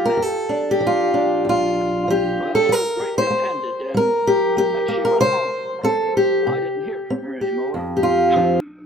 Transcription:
0, 0, Header, 1, 2, 480
1, 0, Start_track
1, 0, Tempo, 625000
1, 151, Time_signature, 4, 2, 24, 8
1, 4471, Tempo, 634921
1, 6573, End_track
2, 0, Start_track
2, 0, Title_t, "Steel-string acoustic guitar"
2, 0, Program_c, 0, 25
2, 0, Note_on_c, 0, 53, 60
2, 0, Note_on_c, 0, 65, 50
2, 0, Note_on_c, 0, 67, 92
2, 42, Note_on_c, 0, 70, 92
2, 104, Note_off_c, 0, 53, 0
2, 124, Note_off_c, 0, 65, 0
2, 131, Note_on_c, 0, 41, 68
2, 164, Note_off_c, 0, 67, 0
2, 172, Note_off_c, 0, 70, 0
2, 172, Note_on_c, 0, 69, 95
2, 378, Note_on_c, 0, 62, 45
2, 545, Note_on_c, 0, 67, 85
2, 572, Note_off_c, 0, 41, 0
2, 618, Note_on_c, 0, 53, 63
2, 641, Note_off_c, 0, 69, 0
2, 665, Note_on_c, 0, 65, 86
2, 871, Note_off_c, 0, 62, 0
2, 874, Note_on_c, 0, 62, 48
2, 1055, Note_off_c, 0, 53, 0
2, 1112, Note_on_c, 0, 41, 68
2, 1126, Note_off_c, 0, 67, 0
2, 1127, Note_off_c, 0, 65, 0
2, 1146, Note_on_c, 0, 65, 91
2, 1541, Note_off_c, 0, 41, 0
2, 1597, Note_on_c, 0, 53, 58
2, 1616, Note_on_c, 0, 67, 98
2, 1955, Note_off_c, 0, 65, 0
2, 1958, Note_on_c, 0, 69, 100
2, 2021, Note_off_c, 0, 53, 0
2, 2038, Note_off_c, 0, 62, 0
2, 2066, Note_on_c, 0, 55, 76
2, 2079, Note_off_c, 0, 67, 0
2, 2090, Note_off_c, 0, 69, 0
2, 2090, Note_on_c, 0, 70, 104
2, 2302, Note_on_c, 0, 67, 44
2, 2436, Note_off_c, 0, 70, 0
2, 2441, Note_on_c, 0, 72, 105
2, 2496, Note_off_c, 0, 55, 0
2, 2537, Note_on_c, 0, 58, 62
2, 2973, Note_off_c, 0, 58, 0
2, 3029, Note_on_c, 0, 55, 69
2, 3033, Note_off_c, 0, 72, 0
2, 3049, Note_on_c, 0, 70, 103
2, 3264, Note_off_c, 0, 67, 0
2, 3282, Note_on_c, 0, 67, 93
2, 3459, Note_off_c, 0, 55, 0
2, 3508, Note_on_c, 0, 58, 62
2, 3509, Note_off_c, 0, 67, 0
2, 3518, Note_on_c, 0, 67, 97
2, 3741, Note_off_c, 0, 58, 0
2, 3750, Note_on_c, 0, 58, 53
2, 3758, Note_off_c, 0, 70, 0
2, 3877, Note_on_c, 0, 70, 101
2, 3960, Note_off_c, 0, 58, 0
2, 3992, Note_off_c, 0, 70, 0
2, 3994, Note_off_c, 0, 67, 0
2, 3998, Note_on_c, 0, 72, 114
2, 4003, Note_on_c, 0, 48, 67
2, 4429, Note_off_c, 0, 48, 0
2, 4480, Note_on_c, 0, 60, 59
2, 4488, Note_on_c, 0, 69, 97
2, 4717, Note_off_c, 0, 69, 0
2, 4733, Note_on_c, 0, 67, 82
2, 4904, Note_off_c, 0, 60, 0
2, 4952, Note_off_c, 0, 72, 0
2, 4960, Note_on_c, 0, 48, 65
2, 5386, Note_off_c, 0, 48, 0
2, 5440, Note_on_c, 0, 60, 62
2, 5664, Note_off_c, 0, 67, 0
2, 5673, Note_on_c, 0, 67, 47
2, 5867, Note_off_c, 0, 60, 0
2, 5882, Note_off_c, 0, 67, 0
2, 5922, Note_on_c, 0, 41, 65
2, 6092, Note_on_c, 0, 67, 64
2, 6141, Note_on_c, 0, 65, 78
2, 6390, Note_on_c, 0, 53, 58
2, 6573, Note_off_c, 0, 41, 0
2, 6573, Note_off_c, 0, 53, 0
2, 6573, Note_off_c, 0, 65, 0
2, 6573, Note_off_c, 0, 67, 0
2, 6573, End_track
0, 0, End_of_file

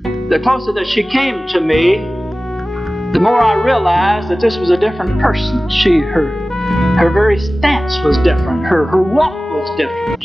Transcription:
0, 0, Header, 1, 4, 480
1, 0, Start_track
1, 0, Key_signature, 5, "minor"
1, 0, Tempo, 835655
1, 24, Time_signature, 4, 2, 24, 8
1, 5835, End_track
2, 0, Start_track
2, 0, Title_t, "Flugelhorn"
2, 0, Program_c, 0, 56
2, 554, Note_on_c, 0, 66, 71
2, 1045, Note_on_c, 0, 63, 57
2, 1054, Note_off_c, 0, 66, 0
2, 1333, Note_on_c, 0, 66, 76
2, 1341, Note_off_c, 0, 63, 0
2, 1526, Note_on_c, 0, 68, 69
2, 1535, Note_off_c, 0, 66, 0
2, 1818, Note_off_c, 0, 68, 0
2, 1821, Note_on_c, 0, 69, 93
2, 2264, Note_off_c, 0, 69, 0
2, 2484, Note_on_c, 0, 66, 71
2, 2962, Note_on_c, 0, 63, 57
2, 2971, Note_off_c, 0, 66, 0
2, 3255, Note_on_c, 0, 66, 76
2, 3264, Note_off_c, 0, 63, 0
2, 3445, Note_on_c, 0, 68, 75
2, 3453, Note_off_c, 0, 66, 0
2, 3731, Note_off_c, 0, 68, 0
2, 3735, Note_on_c, 0, 71, 104
2, 4175, Note_off_c, 0, 71, 0
2, 4389, Note_on_c, 0, 66, 86
2, 4875, Note_on_c, 0, 64, 70
2, 4883, Note_off_c, 0, 66, 0
2, 5174, Note_on_c, 0, 66, 78
2, 5182, Note_off_c, 0, 64, 0
2, 5353, Note_on_c, 0, 68, 86
2, 5362, Note_off_c, 0, 66, 0
2, 5647, Note_off_c, 0, 68, 0
2, 5651, Note_on_c, 0, 70, 91
2, 5835, Note_off_c, 0, 70, 0
2, 5835, End_track
3, 0, Start_track
3, 0, Title_t, "Hollow-body jazz guitar"
3, 0, Program_c, 1, 26
3, 28, Note_on_c, 1, 59, 51
3, 31, Note_on_c, 1, 66, 59
3, 986, Note_off_c, 1, 59, 0
3, 992, Note_on_c, 1, 59, 39
3, 993, Note_off_c, 1, 66, 0
3, 1000, Note_on_c, 1, 66, 40
3, 1956, Note_off_c, 1, 59, 0
3, 1960, Note_off_c, 1, 66, 0
3, 2272, Note_on_c, 1, 51, 45
3, 2285, Note_on_c, 1, 57, 47
3, 2292, Note_on_c, 1, 61, 46
3, 2303, Note_on_c, 1, 66, 47
3, 2913, Note_off_c, 1, 51, 0
3, 2913, Note_off_c, 1, 57, 0
3, 2915, Note_on_c, 1, 54, 51
3, 2923, Note_off_c, 1, 61, 0
3, 2929, Note_off_c, 1, 66, 0
3, 2929, Note_on_c, 1, 60, 50
3, 3848, Note_off_c, 1, 54, 0
3, 3850, Note_on_c, 1, 56, 52
3, 3877, Note_off_c, 1, 60, 0
3, 3887, Note_on_c, 1, 59, 60
3, 3913, Note_on_c, 1, 64, 62
3, 4655, Note_off_c, 1, 56, 0
3, 4661, Note_on_c, 1, 56, 44
3, 4662, Note_off_c, 1, 59, 0
3, 4669, Note_on_c, 1, 59, 46
3, 4673, Note_off_c, 1, 64, 0
3, 4680, Note_on_c, 1, 64, 46
3, 5778, Note_off_c, 1, 56, 0
3, 5785, Note_on_c, 1, 56, 61
3, 5790, Note_off_c, 1, 59, 0
3, 5795, Note_off_c, 1, 64, 0
3, 5801, Note_on_c, 1, 61, 63
3, 5816, Note_on_c, 1, 64, 67
3, 5835, Note_off_c, 1, 56, 0
3, 5835, Note_off_c, 1, 61, 0
3, 5835, Note_off_c, 1, 64, 0
3, 5835, End_track
4, 0, Start_track
4, 0, Title_t, "Upright bass"
4, 0, Program_c, 2, 32
4, 23, Note_on_c, 2, 32, 76
4, 970, Note_off_c, 2, 32, 0
4, 995, Note_on_c, 2, 35, 85
4, 1614, Note_off_c, 2, 35, 0
4, 1637, Note_on_c, 2, 39, 63
4, 1786, Note_off_c, 2, 39, 0
4, 1800, Note_on_c, 2, 40, 68
4, 1947, Note_off_c, 2, 40, 0
4, 1957, Note_on_c, 2, 39, 82
4, 2891, Note_off_c, 2, 39, 0
4, 2911, Note_on_c, 2, 32, 86
4, 3845, Note_off_c, 2, 32, 0
4, 3865, Note_on_c, 2, 37, 85
4, 4637, Note_off_c, 2, 37, 0
4, 4654, Note_on_c, 2, 36, 69
4, 4809, Note_off_c, 2, 36, 0
4, 4816, Note_on_c, 2, 40, 91
4, 5277, Note_off_c, 2, 40, 0
4, 5297, Note_on_c, 2, 41, 61
4, 5759, Note_off_c, 2, 41, 0
4, 5782, Note_on_c, 2, 34, 83
4, 5835, Note_off_c, 2, 34, 0
4, 5835, End_track
0, 0, End_of_file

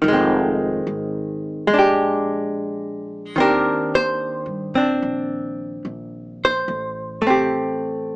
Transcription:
0, 0, Header, 1, 3, 480
1, 0, Start_track
1, 0, Tempo, 828729
1, 24, Time_signature, 4, 2, 24, 8
1, 4723, End_track
2, 0, Start_track
2, 0, Title_t, "Hollow-body jazz guitar"
2, 0, Program_c, 0, 26
2, 10, Note_on_c, 0, 51, 40
2, 48, Note_on_c, 0, 56, 40
2, 76, Note_on_c, 0, 60, 36
2, 963, Note_off_c, 0, 56, 0
2, 970, Note_on_c, 0, 56, 55
2, 972, Note_off_c, 0, 51, 0
2, 1003, Note_off_c, 0, 60, 0
2, 1006, Note_on_c, 0, 62, 46
2, 1035, Note_on_c, 0, 67, 51
2, 1945, Note_off_c, 0, 56, 0
2, 1945, Note_on_c, 0, 51, 36
2, 1957, Note_on_c, 0, 60, 41
2, 1963, Note_off_c, 0, 62, 0
2, 1968, Note_off_c, 0, 67, 0
2, 1971, Note_on_c, 0, 62, 41
2, 1971, Note_on_c, 0, 70, 63
2, 1977, Note_on_c, 0, 67, 40
2, 2266, Note_off_c, 0, 70, 0
2, 2289, Note_on_c, 0, 72, 69
2, 2747, Note_off_c, 0, 60, 0
2, 2754, Note_on_c, 0, 60, 37
2, 2758, Note_off_c, 0, 62, 0
2, 2764, Note_off_c, 0, 67, 0
2, 2765, Note_on_c, 0, 62, 37
2, 2773, Note_off_c, 0, 72, 0
2, 3735, Note_on_c, 0, 72, 68
2, 3870, Note_off_c, 0, 60, 0
2, 3871, Note_off_c, 0, 51, 0
2, 3876, Note_off_c, 0, 62, 0
2, 4180, Note_on_c, 0, 57, 38
2, 4209, Note_on_c, 0, 60, 41
2, 4229, Note_on_c, 0, 67, 43
2, 4723, Note_off_c, 0, 57, 0
2, 4723, Note_off_c, 0, 60, 0
2, 4723, Note_off_c, 0, 67, 0
2, 4723, Note_off_c, 0, 72, 0
2, 4723, End_track
3, 0, Start_track
3, 0, Title_t, "Upright bass"
3, 0, Program_c, 1, 32
3, 21, Note_on_c, 1, 29, 80
3, 476, Note_off_c, 1, 29, 0
3, 502, Note_on_c, 1, 32, 64
3, 956, Note_off_c, 1, 32, 0
3, 973, Note_on_c, 1, 34, 65
3, 1923, Note_off_c, 1, 34, 0
3, 1949, Note_on_c, 1, 39, 65
3, 2570, Note_off_c, 1, 39, 0
3, 2582, Note_on_c, 1, 43, 54
3, 2736, Note_off_c, 1, 43, 0
3, 2745, Note_on_c, 1, 46, 61
3, 2898, Note_off_c, 1, 46, 0
3, 2910, Note_on_c, 1, 34, 64
3, 3369, Note_off_c, 1, 34, 0
3, 3387, Note_on_c, 1, 34, 66
3, 3846, Note_off_c, 1, 34, 0
3, 3868, Note_on_c, 1, 33, 71
3, 4723, Note_off_c, 1, 33, 0
3, 4723, End_track
0, 0, End_of_file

